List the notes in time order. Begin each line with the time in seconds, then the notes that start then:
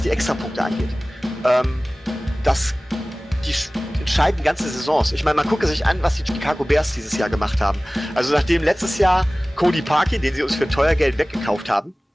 0.18 snare
0.29 snare
0.39 snare
0.60 snare
0.70 snare
0.80 kick, ride
1.01 ride
1.22 snare, ride
1.44 ride
1.64 kick, ride
1.85 ride
2.06 snare, ride
2.27 kick, ride
2.48 kick, ride
2.70 ride
2.90 snare, ride
3.12 ride
3.31 kick, ride
3.53 ride
3.74 snare, ride
3.94 kick, ride
4.16 kick, ride
4.38 ride
4.59 snare, ride
4.80 ride
5.01 kick, ride
5.23 ride
5.43 snare, ride
5.64 kick, ride
5.85 kick, ride
6.06 kick, ride
6.28 snare, ride
6.49 ride
6.70 kick, ride
6.91 ride
7.11 snare, ride
7.33 kick, ride
7.53 kick, ride
7.74 ride
7.95 snare, ride
8.16 ride
8.37 kick, ride
8.59 ride
8.81 snare, ride
9.01 kick, ride
9.22 kick, ride
9.44 ride
9.64 snare, ride
9.85 ride
10.06 kick, ride
10.28 ride
10.49 snare, ride
10.70 kick, ride
10.91 kick, ride
11.12 ride
11.34 snare, ride
11.55 ride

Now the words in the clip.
die Extrapunkte angeht. Ähm, das die entscheiden ganze Saisons. Ich meine, man gucke sich an, was die Chicago Bears dieses Jahr gemacht haben. Also nachdem letztes Jahr Cody Parkey, den sie uns für teuer Geld weggekauft haben,